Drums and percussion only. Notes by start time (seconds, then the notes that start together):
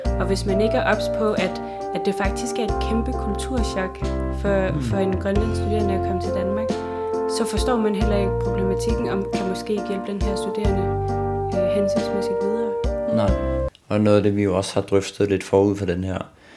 0.05 kick, closed hi-hat
0.48 closed hi-hat
0.92 closed hi-hat
1.37 snare, closed hi-hat
1.81 closed hi-hat
2.25 kick, closed hi-hat
2.68 kick, closed hi-hat
3.12 closed hi-hat
3.57 kick, closed hi-hat
4.04 snare
4.46 high tom
4.69 mid tom
4.91 mid tom
5.13 floor tom
5.35 kick, crash
5.80 closed hi-hat
6.24 closed hi-hat
6.69 snare, closed hi-hat
7.14 closed hi-hat
7.57 kick, closed hi-hat
8.01 kick, closed hi-hat
8.45 closed hi-hat
8.89 kick, closed hi-hat
9.33 snare, closed hi-hat
9.78 closed hi-hat
10.21 kick, closed hi-hat
10.65 kick, closed hi-hat
11.08 closed hi-hat
11.52 closed hi-hat
11.96 snare, closed hi-hat
12.41 closed hi-hat
12.84 kick, closed hi-hat
13.28 kick, closed hi-hat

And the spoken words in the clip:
Og hvis man ikke er ops på, at, at det faktisk er et kæmpe kulturschok for, mm. for en grønlandsk studerende at komme til Danmark, så forstår man heller ikke problematikken, og kan måske ikke hjælpe den her studerende øh, hensigtsmæssigt videre. Mm. Nej, og noget af det, vi jo også har drøftet lidt forud for den her